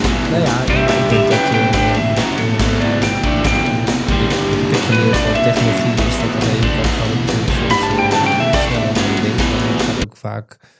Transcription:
0.04 E2 B2 E3, kick, snare, ride
0.25 E2 B2, ride
0.46 E2 B2, snare, ride
0.67 G2 D3 G3 G4 E5, kick, ride
0.88 G4 E5, snare, ride
1.10 G4 E5, ride
1.31 F#2 C#3 F#3 B4 G5, snare, ride
1.52 E2 B2 B4 G5, ride
1.73 D3 A3 D4 B4 G5, kick, snare, ride
1.94 E2 B2 E5, ride
2.16 F#2 C#3 F#3, snare, ride
2.38 E2 B2 A4, ride
2.59 E2 B2 E3, kick, snare, ride
2.80 D5, ride
3.02 E2 B2 G5, snare, ride
3.24 D3 A3 D4, kick, ride
3.44 E2 B2 E3 G5, kick, snare, ride
3.66 E2 B2, ride
3.87 E2 B2, snare, ride
4.08 G2 D3 G3, kick, ride
4.30 snare, ride
4.53 ride
4.72 F#2 C#3 F#3, snare, ride
4.92 E2 B2 B4, ride
5.13 D3 A3 D4 D5, kick, snare, ride
5.35 E2 B2 E5, ride
5.56 F#2 C#3 F#3 E5, snare, ride
5.77 E2 B2, ride
5.97 E2 B2 E3, kick, snare, ride
6.20 ride
6.41 E2 B2, snare, ride
6.62 D3 A3 D4, kick, ride
6.84 E2 B2 E3, kick, snare, crash
7.05 E2 B2, ride
7.28 E2 B2, snare, ride
7.48 G2 D3 G3, kick, ride
7.70 B5, snare, ride
7.83 A5
7.91 ride
7.99 G5
8.11 F#2 C#3 F#3 A5, snare, ride
8.26 G5
8.32 E2 B2, ride
8.40 E5
8.53 D3 A3 D4 D5, kick, snare, ride
8.68 E5
8.74 E2 B2, ride
8.95 F#2 C#3 F#3, snare, ride
9.17 E2 B2, ride
9.38 E2 B2 E3, kick, snare, ride
9.59 ride
9.79 E2 B2, snare, ride
10.01 D3, ride

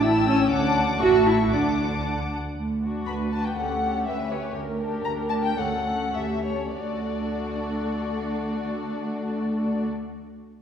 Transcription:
Already playing: A1 A2
0.02 E4 G5 A5 E6
0.29 C#4
0.50 D2 D3 F#5 A5 D6
1.00 A1 A2 F#4 E5 A5 C#6
1.26 E4
1.50 D2 D3 D4 F#5 A5 D6
2.56 D2
2.82 D4 F#4
3.08 D2 B4 B5
3.32 D4 F#4 A5
3.45 G5
3.58 D2 C#4 G4 A4 F#5
3.83 C#4 G4
4.07 D2 B4 E5
4.30 C#4 G4 C#5
4.55 D2 A#4
4.78 D4 G4
5.04 D2 A#5
5.29 D4 G4 A5
5.43 G5
5.57 D2 C#4 A4 F#5
5.86 C#4 A4
6.14 D2 G4 E5
6.44 C#4 A4 C#5
6.75 D2 A3 D4 F#4 A4 D5

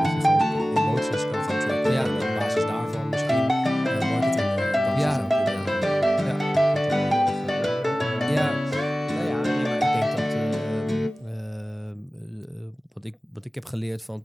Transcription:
0.05 D3 F#5
0.25 G5
0.39 D3 A3 D4 F#4 A5
0.60 D4 F#4 A#5
0.76 D3 A3 D4 F#4 A5
0.96 D4 E4 F#4 C5
1.12 D3 D4 B4
1.33 C4 A4
1.48 D3 A3 D4 F#4 C5
1.69 F#4 D5
1.84 D3 A3 D4 F#4 A4
2.00 C4 A#4
2.04 D4 B4
2.20 A2 F#4 C5
2.41 F#4 D5
2.56 E3 D4 A4
2.93 D3
3.13 F#4 D5
3.29 C3 G4 E5
3.49 A4 F#5
3.65 E3 G3 C4 E4 G4 D5
3.85 C4 E4 C5
4.00 E3 G3 C4 E4 C5 F#5
4.20 G4 E5
4.37 G2 G4 D5
4.58 E4 C5
4.74 B2 G4 E5
5.11 A2
5.30 G4 E5
5.46 G2 G4 D5
5.67 E4 C5
5.82 D3 G3 B3 G4 D5
6.02 B3 G4 E5
6.18 D3 G3 B3 G4
6.39 A4 F#5
6.54 D3 G4 E5
6.75 F#4 D5
6.90 D3 G3 B3 G4 B4 F#5
7.10 B3 G4 B4 G5
7.27 D3 G3 B3 G4
7.48 F#4 D5
7.64 A2 E4 B4
7.84 C#4 A4
8.00 B2 E4 C#5
8.20 F#4 D5
8.37 C#3 E4 C#5
8.72 D3 F#4 D5
9.08 D3 A3 D4 F#4
9.44 D3 A3 D4 F#4 C5
9.63 D4 F#4 D5
9.81 D3 A4 F#5
10.01 G4 E5
10.17 D3 A3 D4 F#4 D5
10.52 D3 A3 D4 F#4
10.88 D3 A3 D4 F#4

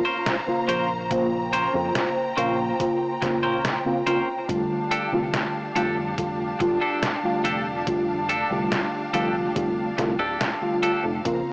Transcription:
Already playing: C5 F5 A#5
0.05 C#4 A#4 C5
0.26 snare, closed hi-hat
0.47 C#3 A#3 F4 C5
0.68 A#1 C#4 A#4 C5, closed hi-hat
1.10 C#3 A#3 F4 C5 G5, kick, closed hi-hat
1.53 C#4 A#4 C5, closed hi-hat
1.74 F2 C#3 A#3 F4 C5
1.95 snare, closed hi-hat
2.37 A#1 C#3 A#3 C#4 F4 A#4 C5, closed hi-hat
2.79 C#3 A#3 F4 C5, kick, closed hi-hat
3.21 F1 C#3 A#3 F4 C5, muted clean electric guitar stroke, kick, snare, closed hi-hat
3.43 A#1 C#4 A#4 C5
3.65 snare, closed hi-hat
3.85 C#3 A#3 C4 F4
4.06 C#3 A#3 C4 C#4 F4 A#4 C5, closed hi-hat
4.48 F1 D3 G3 A3 D4 F4 G4 F5 A5, kick, closed hi-hat
4.91 D4 G4 A4, closed hi-hat
5.12 C2 D3 G3 A3 F4
5.34 snare, closed hi-hat
5.75 F1 D3 G3 A3 D4 F4 G4 A4, closed hi-hat
6.17 D3 G3 A3 F4, kick, closed hi-hat
6.59 D1 D3 G3 A3 F4, muted clean electric guitar stroke, kick, closed hi-hat
6.81 D4 G4 A4
7.03 snare, closed hi-hat
7.23 D3 G3 A3 F4
7.44 F1 D4 G4 A4, closed hi-hat
7.86 D3 G3 A3 F4, kick, closed hi-hat
8.29 D4 G4 A4, closed hi-hat
8.50 C2 D3 G3 A3 F4
8.72 snare, closed hi-hat
9.13 F1 D3 G3 A3 D4 F4 G4 A4, closed hi-hat
9.55 F1 D3 G3 A3 F4, kick, closed hi-hat
9.98 C2 D3 G3 A3 F4, muted clean electric guitar stroke, kick, snare, closed hi-hat
10.19 D1 D4 G4 A4
10.41 snare, closed hi-hat
10.61 D3 G3 A3 F4
10.83 D4 G4 A4, closed hi-hat
11.04 F1
11.24 A#1 C#3 A#3 C4 F4 C5 A#5, kick, closed hi-hat

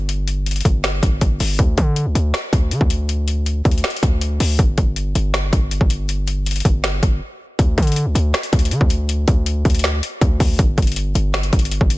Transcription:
Already playing: G1
0.09 closed hi-hat
0.28 closed hi-hat
0.46 closed hi-hat
0.51 closed hi-hat
0.56 closed hi-hat
0.61 closed hi-hat
0.65 G1, kick, closed hi-hat
0.84 finger snap, snare, closed hi-hat
1.03 G1, kick, closed hi-hat
1.21 G1, kick, closed hi-hat
1.40 G1, open hi-hat
1.59 D2, kick, closed hi-hat
1.78 D3, kick, closed hi-hat
1.96 closed hi-hat
2.06 C#2
2.15 D2, closed hi-hat
2.34 finger snap, snare, closed hi-hat
2.53 D2, kick, closed hi-hat
2.71 D3, closed hi-hat
2.81 D2, kick
2.90 closed hi-hat
3.09 closed hi-hat
3.28 closed hi-hat
3.46 closed hi-hat
3.65 D2, kick, closed hi-hat
3.71 closed hi-hat
3.78 closed hi-hat
3.84 finger snap, snare, closed hi-hat
3.90 closed hi-hat
3.96 closed hi-hat
4.03 D2, kick, closed hi-hat
4.21 closed hi-hat
4.40 D2, open hi-hat
4.59 G1, kick, closed hi-hat
4.78 G1, kick, closed hi-hat
4.96 closed hi-hat
5.15 G1, closed hi-hat
5.34 finger snap, snare, closed hi-hat
5.53 G1, kick, closed hi-hat
5.71 closed hi-hat
5.81 G1, kick
5.90 closed hi-hat
6.09 closed hi-hat
6.28 closed hi-hat
6.46 closed hi-hat
6.51 closed hi-hat
6.56 closed hi-hat
6.60 closed hi-hat
6.65 G1, kick, closed hi-hat
6.84 finger snap, snare, closed hi-hat
7.03 G1, kick, closed hi-hat
7.59 D2, kick, closed hi-hat
7.78 D3, kick, closed hi-hat
7.82 closed hi-hat
7.87 closed hi-hat
7.92 closed hi-hat
7.96 closed hi-hat
8.06 C#2
8.15 D2, closed hi-hat
8.34 finger snap, snare, closed hi-hat
8.43 closed hi-hat
8.53 D2, kick, closed hi-hat
8.59 closed hi-hat
8.65 closed hi-hat
8.71 D3, closed hi-hat
8.81 D2, kick
8.90 closed hi-hat
9.09 closed hi-hat
9.28 D2, kick, closed hi-hat
9.46 closed hi-hat
9.65 D2, kick, closed hi-hat
9.70 closed hi-hat
9.75 closed hi-hat
9.79 closed hi-hat
9.84 finger snap, snare
10.03 closed hi-hat
10.21 D2, kick, closed hi-hat
10.40 D2, kick, open hi-hat
10.59 G1, kick, closed hi-hat
10.78 G1, kick, closed hi-hat
10.82 closed hi-hat
10.87 closed hi-hat
10.92 closed hi-hat
10.96 closed hi-hat
11.15 G1, closed hi-hat
11.34 finger snap, snare, closed hi-hat
11.43 closed hi-hat
11.53 G1, kick, closed hi-hat
11.59 closed hi-hat
11.65 closed hi-hat
11.71 closed hi-hat
11.81 G1, kick
11.90 closed hi-hat

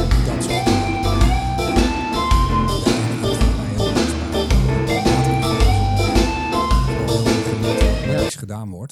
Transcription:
0.03 muted clean electric guitar stroke
0.11 B1, kick, closed hi-hat
0.30 G2 F3 B3 E4
0.48 B1 F4 A4 B4 D5 G5, closed hi-hat
0.57 muted clean electric guitar stroke
0.66 G1 G2 F3 B3 E4, snare, closed hi-hat
1.03 G1 F4 A4 B4 E5 D6, closed hi-hat
1.12 G2 F3 B3 E4
1.21 B1 G5, kick, closed hi-hat
1.58 F4 A4 B4 E5, closed hi-hat
1.66 G2 F3 B3 E4
1.76 D2 A5, kick, snare, closed hi-hat
1.95 muted clean electric guitar stroke
2.12 D2 G2 F3 B3 E4 F4 A4 B4 E5, closed hi-hat
2.16 C6
2.22 muted clean electric guitar stroke
2.31 F1, kick, closed hi-hat
2.49 F2 D#3 A3 D4
2.68 D#4 G4 A4 D5, closed hi-hat
2.77 muted clean electric guitar stroke
2.85 A#1 F2 D#3 A3 D4, snare, closed hi-hat
3.23 A#1 D#4 G4 A4 D5, closed hi-hat
3.31 F2 D#3 A3 D4
3.41 A1, kick, closed hi-hat
3.77 A1 D#4 G4 A4 D5, closed hi-hat
3.86 F2 D#3 A3 D4
3.95 D#2, snare, closed hi-hat
4.14 muted clean electric guitar stroke
4.32 D2 F2 D#3 A3 D4 D#4 G4 A4 D5, closed hi-hat
4.41 muted clean electric guitar stroke
4.50 C2, kick, closed hi-hat
4.69 C3 A#3 E4 A4
4.87 E2 E4 A4 A#4 D5 G5, closed hi-hat
4.96 muted clean electric guitar stroke
5.05 C2 C3 A#3 E4 A4, snare, closed hi-hat
5.42 F1 E4 A4 A#4 E5 D6, closed hi-hat
5.51 C3 A#3 E4 A4
5.60 G1 G5, kick, closed hi-hat
5.96 F4 A4 B4 E5, closed hi-hat
6.06 G2 F3 B3 E4
6.15 D2 A5, kick, snare, closed hi-hat
6.33 muted clean electric guitar stroke
6.51 D2 G2 F3 B3 E4 F4 A4 B4 E5 C6, closed hi-hat
6.60 muted clean electric guitar stroke
6.71 C2, kick, closed hi-hat
6.88 C3 A#3 E4 A4
7.08 E4 A4 A#4 D5, closed hi-hat
7.16 muted clean electric guitar stroke
7.25 F2 C3 A#3 E4 A4, snare, closed hi-hat
7.62 F2 E4 A4 A#4 C5 D5, closed hi-hat
7.71 C3 A#3 E4 A4
7.80 E2 D#5, kick, closed hi-hat
8.04 C5
8.18 E2 E4 A4 A#4 D5, closed hi-hat
8.23 E4 A4 C5

